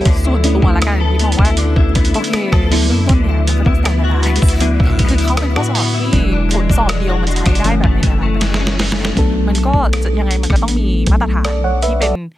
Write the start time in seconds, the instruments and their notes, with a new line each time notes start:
Already playing: clean electric guitar B3 E4 G4, fm electric piano A4
0.05 808-style bass D2, clean electric guitar D3, kick, closed hi-hat
0.24 clean electric guitar E4
0.43 fm electric piano A3 C#4 D4 E4, clean electric guitar B3, closed hi-hat
0.62 808-style bass D2, clean electric guitar E4, kick
0.81 clean electric guitar B3, cross-stick, closed hi-hat
1.00 clean electric guitar A4
1.19 clean electric guitar B3, closed hi-hat
1.32 closed hi-hat
1.38 808-style bass D2, clean electric guitar E4, kick
1.45 closed hi-hat
1.57 clean electric guitar D3, closed hi-hat
1.76 808-style bass D2, clean electric guitar E4, kick
1.95 clean electric guitar B3, kick, closed hi-hat
2.05 closed hi-hat
2.14 clean electric guitar E4, closed hi-hat
2.24 closed hi-hat
2.33 clean electric guitar B3, cross-stick, closed hi-hat
2.52 808-style bass D2, clean electric guitar A4, kick, cross-stick
2.71 clean electric guitar D3, fm electric piano F#3 B3 E4, open hi-hat
2.90 808-style bass F#2, clean electric guitar E4
3.09 808-style bass D2, clean electric guitar D3, kick, closed hi-hat
3.29 clean electric guitar E4
3.47 clean electric guitar B3, closed hi-hat
3.66 808-style bass D2, clean electric guitar E4, kick
3.85 clean electric guitar B3, cross-stick, closed hi-hat
4.04 clean electric guitar F#4
4.23 clean electric guitar B3, closed hi-hat
4.36 closed hi-hat
4.42 808-style bass D2, clean electric guitar E4, kick
4.48 closed hi-hat
4.60 clean electric guitar D3, fm electric piano F#3 B3 E4, closed hi-hat
4.79 808-style bass D2, clean electric guitar E4, kick
4.99 clean electric guitar B3, kick, closed hi-hat
5.09 closed hi-hat
5.18 clean electric guitar E4, closed hi-hat
5.28 closed hi-hat
5.37 clean electric guitar B3, cross-stick, closed hi-hat
5.56 808-style bass A2, clean electric guitar F#4, cross-stick
5.75 clean electric guitar B3, open hi-hat
5.94 clean electric guitar E4
6.12 808-style bass E1, clean electric guitar E3, fm electric piano F#3 G#3 D4, kick, closed hi-hat
6.32 clean electric guitar D4
6.51 clean electric guitar G#3, closed hi-hat
6.70 808-style bass E1, clean electric guitar D4, kick
6.89 clean electric guitar G#3, cross-stick, closed hi-hat
7.08 clean electric guitar F#4
7.27 clean electric guitar G#3, closed hi-hat
7.36 closed hi-hat
7.46 808-style bass F#1, clean electric guitar D4, kick, cross-stick, closed hi-hat
7.55 closed hi-hat
7.64 clean electric guitar F#2, fm electric piano E3 A3 C#4, closed hi-hat
7.84 808-style bass F#1, clean electric guitar A3, kick
8.03 clean electric guitar E3, kick, closed hi-hat
8.22 clean electric guitar A3
8.41 clean electric guitar E3, snare, closed hi-hat
8.54 snare
8.60 clean electric guitar C#4
8.67 snare
8.79 clean electric guitar E3, snare, open hi-hat
8.92 snare
8.97 clean electric guitar A3
9.05 snare
9.15 808-style bass B1, fm electric piano F#3 A3 B3 D4 A4, kick, closed hi-hat
9.55 closed hi-hat
9.73 808-style bass B1, kick
9.93 cross-stick, closed hi-hat
10.31 closed hi-hat
10.43 closed hi-hat
10.50 808-style bass A1, kick, cross-stick
10.56 closed hi-hat
10.68 closed hi-hat
11.06 808-style bass B1, kick, closed hi-hat
11.45 fm electric piano A4 D5, cross-stick, closed hi-hat
11.64 fm electric piano C#5 F#5
11.82 fm electric piano B4 E5, closed hi-hat
12.02 fm electric piano A4 D5, closed hi-hat